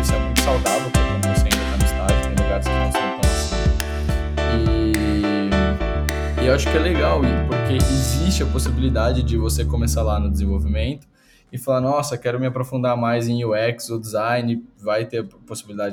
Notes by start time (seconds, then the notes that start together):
Already playing: C2
0.09 C4 E4 G4 C5 E5, kick, closed hi-hat
0.37 C4 E4 G4 C5 G5, snare, clap, closed hi-hat
0.66 C4 E4 G4 C5 E5, open hi-hat
0.94 C2 C4 E4 G4 C5 D5, kick, closed hi-hat
1.09 G2
1.23 C4 E4 G4 C5 E5, closed hi-hat
1.37 C2, kick
1.51 C4 E4 G4 C5 E5, snare, clap, closed hi-hat
1.80 C4 E4 G4 C5 E5, kick, closed hi-hat
2.08 C4 E4 G4 C5 D5, kick, closed hi-hat
2.23 closed hi-hat
2.37 C4 E4 G4 C5 E5, kick, closed hi-hat
2.66 C4 E4 G4 C5 E5 F#5
2.80 G5
2.94 C4 E4 G4 C5 F#5 A5
3.23 D2 E4 F#4 A4 D5, kick, crash
3.51 A1 E4 F#4 A4 D5
3.66 D2, kick
3.80 E4 F#4 A4 D5, finger snap
4.09 E4 F#4 A4 D5, kick
4.37 E4 F#4 A4 D5
4.66 E4 F#4 A4 D5, kick
4.94 E4 F#4 A4 D5, finger snap
5.23 E4 F#4 A4 D5
5.51 D2 E4 F#4 A4 D5
5.80 A1 E4 F#4 A4 D5
5.95 D2
6.09 E4 F#4 A4 D5, finger snap
6.37 E4 F#4 A4 D5
6.66 E4 F#4 A4 D5
6.94 E4 F#4 A4 C5
7.23 E4 F#4 A4 D5, high tom
7.38 mid tom
7.51 E4 F#4 A4 D5, mid tom
7.66 floor tom
7.78 D2 E4 F#4 A4, kick, crash
7.82 D5
8.66 cross-stick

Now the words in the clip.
Isso é muito saudável para quando você ainda está no estágio. Tem lugares que não são tão assim. E e eu acho que é legal, porque existe a possibilidade de você começar lá no desenvolvimento e falar, nossa, quero me aprofundar mais em UX ou design, vai ter a possibilidade